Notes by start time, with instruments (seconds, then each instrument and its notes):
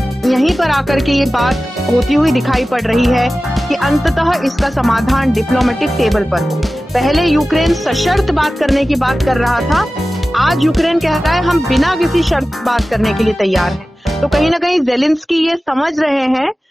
Already playing: clav G3 A#3 C4 D4, violin section G4 G5
0.00 fingered electric bass C2
0.11 closed hi-hat
0.23 clav G3 A#3 B3 D#4, closed hi-hat
0.30 clav C4
0.36 closed hi-hat
0.49 kick, snare
0.62 fingered electric bass A#1, closed hi-hat
0.73 fingered electric bass A1, closed hi-hat
0.87 fingered electric bass A#1, clav G3 A#3 C4 D#4, closed hi-hat
0.98 fingered electric bass B1, clav F#3 G#3 C#4 D#4, violin section F#4 F#5, kick, closed hi-hat
1.26 closed hi-hat
1.38 fingered electric bass D#2, clav F#3 G#3 C#4 D#4, closed hi-hat
1.51 kick, snare
1.76 fingered electric bass F#2, clav F#3 G#3 C#4 D#4, open hi-hat
1.89 closed hi-hat
2.02 kick, closed hi-hat
2.17 fingered electric bass B1
2.27 fingered electric bass B2, clav F#3 G#3 C#4 D#4, closed hi-hat
2.40 closed hi-hat
2.54 kick, snare
2.67 violin section A#3, closed hi-hat
2.72 violin section A#4
2.79 fingered electric bass A1, violin section B3 B4, closed hi-hat
2.89 violin section C#4 C#5
2.93 clav F#3 G#3 C#4 D#4, closed hi-hat
2.98 violin section D#4 D#5
3.04 fingered electric bass A#1, clav F3 G#3 C4 D4, violin section F4 F5, kick, closed hi-hat
3.18 closed hi-hat
3.30 closed hi-hat
3.43 fingered electric bass C2, clav F3 G#3 C4 D4, closed hi-hat
3.56 kick, snare
3.80 fingered electric bass A#1, clav F3 G#3 C4 D4, open hi-hat
3.95 closed hi-hat
4.07 fingered electric bass D2, kick, closed hi-hat
4.32 clav F3 G#3 C4 D4, closed hi-hat
4.46 closed hi-hat
4.59 kick, snare
4.72 fingered electric bass C2, closed hi-hat
4.83 fingered electric bass D#2, clav F3 G3 A#3 D4, violin section G4 G5, closed hi-hat
4.98 fingered electric bass D2, closed hi-hat
5.09 fingered electric bass D#2, kick, closed hi-hat
5.22 closed hi-hat
5.35 closed hi-hat
5.48 fingered electric bass G2, clav F3 G3 A#3 D#4, closed hi-hat
5.61 kick, snare
5.86 fingered electric bass D#2, clav F3 G3 A#3 D4, open hi-hat
6.00 snare, closed hi-hat
6.12 kick, closed hi-hat
6.26 fingered electric bass D#2
6.36 fingered electric bass D#3, clav F3 G3 A#3 D4, closed hi-hat
6.50 closed hi-hat
6.55 violin section G#3 G#4
6.63 violin section A#3 A#4, kick, snare
6.71 violin section C4 C5
6.77 violin section D4 D5, closed hi-hat
6.88 fingered electric bass G1, violin section D#4 D#5, open hi-hat
6.97 clav F3, violin section F4 F5
7.01 clav G3 A#3 D#4, violin section G4 G5, closed hi-hat
7.12 fingered electric bass G#1, clav G3 A#3 C4 D#4, violin section G#4 G#5, kick, closed hi-hat
7.28 closed hi-hat
7.41 closed hi-hat
7.52 fingered electric bass A#1, clav G3 A#3 C4 D#4, closed hi-hat
7.66 kick, snare
7.80 closed hi-hat
7.90 fingered electric bass G#1, clav G#3 A#3 C4 D#4, open hi-hat
8.05 snare, closed hi-hat
8.17 fingered electric bass C2, kick, closed hi-hat
8.41 clav G#3 A#3 C4 D#4, closed hi-hat
8.56 closed hi-hat
8.69 kick, snare
8.82 fingered electric bass A#1
8.95 fingered electric bass A1, closed hi-hat
9.07 fingered electric bass A#1, clav G3 A#3 C4 D#4, closed hi-hat
9.20 fingered electric bass B1, clav F#3 G#3 C#4 D#4, violin section B4 B5, kick, closed hi-hat
9.34 closed hi-hat
9.46 closed hi-hat
9.57 fingered electric bass D#2, clav F#3 G#3 C#4 D#4, closed hi-hat
9.72 kick, snare
9.86 closed hi-hat
9.96 fingered electric bass F#2, clav F#3 G#3 C#4 D#4, open hi-hat
10.12 snare, closed hi-hat
10.23 kick, closed hi-hat
10.38 fingered electric bass B1
10.47 fingered electric bass B2, clav F#3 G#3 C#4 D#4, closed hi-hat
10.62 closed hi-hat
10.67 violin section A#3 A#4
10.75 violin section B3 B4, kick, snare
10.85 violin section C#4 C#5
10.94 violin section D#4 D#5
11.01 fingered electric bass A1, violin section F4 F5, closed hi-hat
11.10 clav F#3 G#3 C#4 D#4, violin section F#4 F#5
11.15 closed hi-hat
11.19 violin section G#4 G#5
11.24 fingered electric bass A#1, clav G#3 C4 D4 F4, violin section A#4 A#5, kick, closed hi-hat
11.51 closed hi-hat
11.64 fingered electric bass C2, clav G#3 C4 D4 F4, closed hi-hat
11.77 kick, snare
12.01 fingered electric bass A#1, clav G#3 C4 D4 F4, open hi-hat
12.15 snare, closed hi-hat
12.27 fingered electric bass D2, kick, closed hi-hat
12.40 closed hi-hat
12.52 clav G#3 C4 D4 F4, closed hi-hat
12.65 closed hi-hat
12.79 kick, snare
12.92 fingered electric bass C2, closed hi-hat
13.03 fingered electric bass D#2, clav G3 A#3 D4 F4, violin section G4 G5, closed hi-hat
13.19 fingered electric bass D2, closed hi-hat
13.54 fingered electric bass D#2, clav G3 A#3 D4, violin section G4 G5, kick, snare, crash
14.05 fingered electric bass D#2, clav G3 A#3 D4, violin section G4 G5, kick, snare
14.31 fingered electric bass A#1, clav G#3 C4 D4 G4, violin section F4 F5, kick, snare